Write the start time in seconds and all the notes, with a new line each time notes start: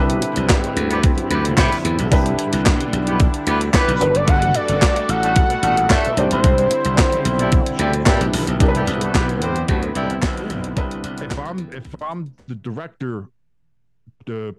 Already playing: C2 D3 G3 C4 D4 E4 G4 B4
0.10 closed hi-hat
0.22 closed hi-hat
0.36 C2, closed hi-hat
0.49 kick, snare, clap, closed hi-hat
0.64 closed hi-hat
0.76 D2, closed hi-hat
0.91 B3 E4 G4 B4, closed hi-hat
1.04 kick, closed hi-hat
1.18 closed hi-hat
1.30 D2 B3 E4 G4 B4, closed hi-hat
1.45 closed hi-hat
1.58 C3 B3 E4 G4 B4, kick, snare, clap, closed hi-hat
1.72 closed hi-hat
1.85 E2, closed hi-hat
1.99 B1, closed hi-hat
2.11 C2 D4 E4 G4 B4, kick, closed hi-hat
2.26 closed hi-hat
2.39 closed hi-hat
2.53 C2, closed hi-hat
2.66 kick, snare, clap, closed hi-hat
2.80 closed hi-hat
2.93 B1, closed hi-hat
3.07 B3 E4 G4 B4, closed hi-hat
3.20 kick, closed hi-hat
3.34 closed hi-hat
3.47 D2 B3 E4 G4 B4, closed hi-hat
3.61 closed hi-hat
3.74 B3 E4 G4 B4, kick, snare, clap, closed hi-hat
3.88 B1, closed hi-hat
4.00 G1 A3 D4 F#4 A4 B4, closed hi-hat
4.15 F#1 D5, closed hi-hat
4.28 G1 F#5, kick, closed hi-hat
4.42 closed hi-hat
4.55 D5, closed hi-hat
4.68 G1, closed hi-hat
4.82 kick, snare, clap, closed hi-hat
4.96 closed hi-hat
5.09 A1 F#5, closed hi-hat
5.23 A3 D4 F#4 A4, closed hi-hat
5.36 F#5, kick, closed hi-hat
5.50 closed hi-hat
5.63 A1 A3 D4 F#4 A4, closed hi-hat
5.77 closed hi-hat
5.90 G2 A3 D4 F#4 A4 E5, kick, snare, clap, closed hi-hat
6.05 closed hi-hat
6.16 C2 D3 C4 D4 E4 G4 C5 D5, closed hi-hat
6.31 B1 C5, closed hi-hat
6.44 C2, kick, closed hi-hat
6.58 closed hi-hat
6.71 closed hi-hat
6.85 C2, closed hi-hat
6.98 kick, snare, clap, closed hi-hat
7.12 closed hi-hat
7.25 B1, closed hi-hat
7.39 G3 D4 E4 G4, closed hi-hat
7.52 kick, closed hi-hat
7.66 closed hi-hat
7.79 D2 G3 D4 E4 G4, closed hi-hat
7.93 closed hi-hat
8.06 G3 D4 D#4 E4 G4 B4, kick, snare, clap, closed hi-hat
8.13 E4
8.21 B1, closed hi-hat
8.33 A#1, open hi-hat
8.47 B1, closed hi-hat
8.60 C2 D3 B3 C4 D4 E4 G4 A#4, kick, closed hi-hat
8.68 B4
8.75 G3 D4 E4 G4, closed hi-hat
8.87 C2, closed hi-hat
9.01 A3 D4 F#4 A4, closed hi-hat
9.14 B1 B3 E4 G4 B4, kick, snare, clap, closed hi-hat
9.29 closed hi-hat
9.41 E2 C4 E4 G4 C5, closed hi-hat
9.56 closed hi-hat
9.68 D2 A3 D4 F#4 A4, kick, closed hi-hat
9.83 closed hi-hat
9.95 C2 G3 D4 E4 G4, closed hi-hat
10.10 closed hi-hat
10.22 B1, kick, snare, clap, closed hi-hat
10.37 closed hi-hat
10.50 B1, closed hi-hat
10.64 closed hi-hat
10.76 C2 D4 E4 G4 B4, kick, closed hi-hat
10.91 closed hi-hat
11.04 C2, closed hi-hat
11.18 closed hi-hat
11.31 C2, kick, snare, clap, closed hi-hat
11.45 closed hi-hat
11.58 E2, closed hi-hat
11.72 closed hi-hat
11.85 B1, kick, closed hi-hat
11.99 closed hi-hat
12.12 D2, closed hi-hat
12.26 closed hi-hat
12.39 C2 D4 D#4 G4 B4, kick, snare, clap, closed hi-hat
12.46 E4
12.54 closed hi-hat
12.66 B1, closed hi-hat
12.80 closed hi-hat